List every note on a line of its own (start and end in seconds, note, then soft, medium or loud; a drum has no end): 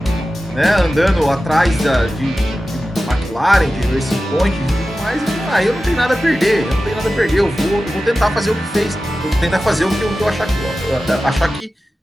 0.06 0.19 A1 medium
0.06 0.20 A2 loud
0.06 kick loud
0.06 closed hi-hat medium
0.21 0.47 A1 medium
0.21 0.44 A2 medium
0.35 closed hi-hat medium
0.50 0.63 A1 medium
0.50 0.63 A2 medium
0.63 0.77 A1 medium
0.63 0.78 A2 medium
0.63 snare loud
0.63 closed hi-hat medium
0.63 tambourine medium
0.78 0.92 D2 medium
0.78 0.92 D3 loud
0.78 kick loud
0.93 1.07 A1 medium
0.93 1.07 A2 medium
0.93 closed hi-hat medium
1.07 1.21 G1 medium
1.07 1.21 G2 loud
1.07 kick loud
1.22 1.35 A1 medium
1.22 1.36 A2 medium
1.22 closed hi-hat loud
1.37 1.50 A1 medium
1.37 1.50 A2 medium
1.51 1.64 A1 medium
1.51 1.65 A2 medium
1.51 closed hi-hat medium
1.65 1.79 A1 medium
1.65 1.79 A2 medium
1.65 kick loud
1.79 1.93 A1 medium
1.79 1.94 A2 medium
1.79 snare loud
1.79 closed hi-hat loud
1.79 tambourine loud
1.94 2.08 G1 medium
1.94 2.08 G2 loud
1.94 kick medium
2.08 2.22 A1 medium
2.08 2.23 A2 medium
2.08 closed hi-hat medium
2.23 2.36 A1 medium
2.23 2.37 A2 loud
2.37 2.51 A2 loud
2.37 2.52 A3 loud
2.37 kick loud
2.37 closed hi-hat medium
2.53 2.66 A1 medium
2.53 2.66 A2 medium
2.67 2.80 A1 medium
2.67 2.81 A2 medium
2.67 closed hi-hat medium
2.81 2.95 A1 medium
2.81 2.95 A2 medium
2.95 3.09 A1 medium
2.95 3.09 A2 medium
2.95 snare loud
2.95 closed hi-hat medium
2.95 tambourine loud
3.10 3.24 E2 medium
3.10 3.23 E3 loud
3.10 kick loud
3.25 closed hi-hat medium
3.53 3.80 G1 loud
3.53 3.81 G2 loud
3.53 kick loud
3.53 closed hi-hat loud
3.82 3.95 A1 medium
3.82 3.96 A2 medium
3.82 kick loud
3.82 closed hi-hat medium
3.96 4.10 C2 loud
3.96 4.11 C3 loud
4.10 4.38 G2 medium
4.10 4.39 G3 loud
4.10 snare loud
4.10 closed hi-hat loud
4.10 tambourine loud
4.39 4.67 A1 medium
4.39 4.68 A2 loud
4.39 kick loud
4.39 closed hi-hat medium
4.68 4.88 A1 medium
4.68 4.98 A2 medium
4.68 4.97 E3 loud
4.68 4.99 A3 loud
4.68 4.99 C#4 medium
4.68 4.99 E4 medium
4.68 4.92 A4 medium
4.68 5.00 A4 loud
4.68 kick loud
4.68 closed hi-hat medium
4.90 5.11 E5 medium
4.97 5.17 A1 medium
4.97 5.26 A2 medium
4.97 5.26 E3 medium
4.97 5.27 A3 medium
4.97 5.27 C#4 medium
4.97 5.28 E4 medium
4.97 5.29 A4 medium
4.97 closed hi-hat medium
5.10 5.29 G5 medium
5.26 5.47 A1 medium
5.26 5.55 A2 medium
5.26 5.55 E3 medium
5.26 5.56 A3 medium
5.26 5.56 C#4 loud
5.26 5.56 E4 loud
5.26 5.57 A4 loud
5.26 5.46 E5 medium
5.26 snare loud
5.26 closed hi-hat medium
5.26 tambourine loud
5.42 snare soft
5.48 5.69 C5 medium
5.55 5.76 A1 medium
5.55 5.84 A2 medium
5.55 5.84 E3 medium
5.55 5.86 A3 medium
5.55 5.85 C#4 medium
5.55 5.86 E4 medium
5.55 5.87 A4 medium
5.55 closed hi-hat medium
5.67 5.85 G5 medium
5.84 6.03 E2 medium
5.84 6.13 A2 medium
5.84 6.13 E3 medium
5.84 6.14 A3 medium
5.84 6.14 C#4 medium
5.84 6.14 E4 medium
5.84 6.16 A4 loud
5.84 6.04 A5 medium
5.84 kick medium
5.84 closed hi-hat medium
6.07 6.25 G5 medium
6.12 6.33 A1 medium
6.12 6.42 A2 medium
6.12 6.41 E3 loud
6.12 6.43 A3 medium
6.12 6.43 C#4 medium
6.12 6.43 E4 medium
6.12 6.44 A4 loud
6.12 closed hi-hat medium
6.26 6.47 E5 medium
6.41 6.62 A1 medium
6.41 6.70 A2 medium
6.41 6.70 E3 medium
6.41 6.72 A3 medium
6.41 6.71 C#4 medium
6.41 6.71 E4 medium
6.41 snare loud
6.41 closed hi-hat loud
6.41 tambourine loud
6.45 6.73 A4 medium
6.45 6.63 A5 medium
6.65 6.82 D6 medium
6.71 6.91 G1 medium
6.71 6.98 G2 medium
6.71 6.99 D3 loud
6.71 7.00 G3 medium
6.71 7.01 B3 loud
6.71 7.01 D4 medium
6.71 7.01 B4 loud
6.71 kick loud
6.71 closed hi-hat medium
6.84 7.02 A5 medium
6.99 7.19 G1 loud
6.99 7.27 G2 loud
6.99 7.28 D3 loud
6.99 7.29 G3 loud
6.99 7.31 B3 medium
6.99 7.30 D4 loud
6.99 7.31 B4 loud
6.99 closed hi-hat medium
7.04 7.31 B5 medium
7.28 7.48 E1 medium
7.28 7.56 G2 medium
7.28 7.56 D3 medium
7.28 7.58 G3 medium
7.28 7.59 B3 medium
7.28 7.58 D4 medium
7.28 kick medium
7.28 closed hi-hat medium
7.33 7.59 B4 medium
7.57 7.77 G1 medium
7.57 7.85 G2 medium
7.57 7.86 D3 medium
7.57 7.87 G3 medium
7.57 7.87 B3 medium
7.57 7.87 D4 medium
7.57 7.88 B4 loud
7.57 snare loud
7.57 closed hi-hat medium
7.57 tambourine loud
7.86 8.06 D2 medium
7.86 8.14 G2 medium
7.86 8.15 D3 medium
7.86 8.16 G3 loud
7.86 8.17 B3 loud
7.86 8.16 D4 loud
7.86 8.17 B4 loud
7.86 closed hi-hat medium
8.15 8.36 D2 medium
8.15 8.43 G2 medium
8.15 8.43 D3 medium
8.15 8.45 G3 medium
8.15 8.46 B3 medium
8.15 8.46 D4 medium
8.15 8.46 B4 medium
8.15 kick medium
8.15 closed hi-hat loud
8.44 8.64 E2 medium
8.44 8.72 G2 loud
8.44 8.72 D3 medium
8.44 8.73 G3 medium
8.44 8.75 B3 medium
8.44 8.74 D4 medium
8.44 8.75 B4 loud
8.44 closed hi-hat medium
8.73 8.94 G1 medium
8.73 9.01 G2 medium
8.73 9.02 D3 medium
8.73 9.02 G3 medium
8.73 9.04 B3 medium
8.73 9.03 D4 medium
8.73 9.04 B4 loud
8.73 snare loud
8.73 closed hi-hat loud
8.73 tambourine loud
9.02 9.22 E1 medium
9.02 9.30 G2 medium
9.02 9.31 D3 medium
9.02 9.31 G3 medium
9.02 9.32 B3 medium
9.02 9.31 D4 medium
9.02 9.19 A4 medium
9.02 9.32 B4 medium
9.02 closed hi-hat medium
9.20 9.47 C5 medium
9.31 9.51 F1 loud
9.31 9.59 F2 loud
9.31 9.60 C3 loud
9.31 9.59 F3 medium
9.31 9.61 A3 loud
9.31 9.61 C4 medium
9.31 9.61 F4 medium
9.31 9.62 A4 medium
9.31 kick loud
9.31 closed hi-hat medium
9.49 9.77 A4 medium
9.60 9.81 F1 medium
9.60 9.89 F2 medium
9.60 9.89 C3 medium
9.60 9.89 F3 medium
9.60 9.90 A3 medium
9.60 9.90 C4 medium
9.60 9.90 F4 medium
9.60 9.92 A4 medium
9.60 closed hi-hat medium
9.80 10.20 D5 loud
9.90 10.10 F1 loud
9.90 10.18 F2 medium
9.90 10.18 C3 medium
9.90 10.19 F3 medium
9.90 10.20 A3 medium
9.90 10.19 C4 loud
9.90 10.20 F4 loud
9.90 10.21 A4 loud
9.90 snare loud
9.90 closed hi-hat medium
9.90 tambourine loud
10.19 10.39 F1 medium
10.19 10.46 F2 medium
10.19 10.47 C3 medium
10.19 10.47 F3 medium
10.19 10.49 A3 medium
10.19 10.48 C4 medium
10.19 10.49 F4 loud
10.19 10.49 A4 medium
10.19 11.33 C5 loud
10.19 closed hi-hat medium
10.48 10.68 C2 medium
10.48 10.76 F2 medium
10.48 10.76 C3 medium
10.48 10.76 F3 medium
10.48 10.77 A3 medium
10.48 10.77 C4 medium
10.48 10.78 F4 medium
10.48 10.79 A4 medium
10.48 kick medium
10.48 closed hi-hat loud
10.77 10.96 F1 medium
10.77 11.06 F2 medium
10.77 11.06 C3 loud
10.77 11.05 F3 medium
10.77 11.07 A3 medium
10.77 11.06 C4 medium
10.77 11.06 F4 loud
10.77 11.08 A4 loud
10.77 closed hi-hat medium
11.05 11.25 C#2 medium
11.05 11.34 F2 medium
11.05 11.34 C3 medium
11.05 11.34 F3 medium
11.05 11.35 A3 medium
11.05 11.35 C4 medium
11.05 11.35 F4 medium
11.05 11.37 A4 medium
11.05 snare loud
11.05 closed hi-hat medium
11.05 tambourine loud
11.35 11.55 D2 medium
11.35 11.60 D3 medium
11.35 11.60 A3 medium
11.35 11.60 D4 medium
11.35 11.60 F#4 loud
11.35 11.60 A4 loud
11.35 kick loud
11.35 closed hi-hat medium